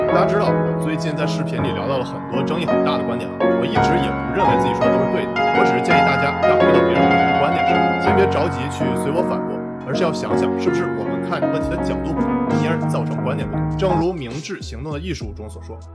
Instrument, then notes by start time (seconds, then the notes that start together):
upright piano
Already playing: B1 D#3 E3 G#3 D#4 F#4 G#4 A#4 B4 D#5 E5 F#5
0.08 E3 G#3 E4 C#5 D#5
0.46 E3 G#3 D#4 B4
1.21 E3 G#3 D#4
1.58 F#1 F#2
2.32 F#3 A#3 C#4
2.68 F#3 A#3 C#4 F#4 D#5
3.40 F#3 A#3 C#4 F4 C#5
3.75 C#2 A#4 F#5
4.39 A#5
4.45 A#2 F#3 C#4 B4 G#5
4.81 F#3 A#3 C#4 F#4 D#5
5.36 G#4 F5
5.47 G#5
5.53 F#3 A#3 C#4 A#4 F#5
5.90 F1 F2 G#4 F5
6.43 F#4 D#5
6.60 F3 G#3 C#4 F4 C#5
6.67 B4
6.74 F4 C#5
6.95 F3 G#3 C#4 F5
7.02 F#5
7.11 F5
7.19 F#5
7.28 F5
7.35 F#5
7.44 F5
7.52 F#5
7.59 F5
7.66 F3 G#3 F#5
7.70 C#4
7.75 G#4 F5
8.05 F#1 F#2 A#4 F#5
8.80 F#3 A#3 D#4
9.17 F#3 A#3 D#4
9.92 F#3 A#3 D#4
10.30 F#2 A#3 C#4 F#4
10.67 C#3 F4
11.06 F#3 C#4
11.42 C#3 D#4
11.77 F#3 C#4
12.11 C#3
12.16 A#3 B3
12.28 B3
12.47 G#2 D#3 A#3
12.82 D#3
13.18 G#2
13.53 D#3
13.90 G#2 G#5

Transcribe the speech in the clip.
大家知道，我最近在视频里聊到了很多争议很大的观点啊，我一直也不认为自己说的都是对的，我只是建议大家，当遇到别人不同观点时，先别着急去随我反驳。而是要想想，是不是我们看问题的角度不同，因而造成观点不同。正如《明智行动的艺术》中所说，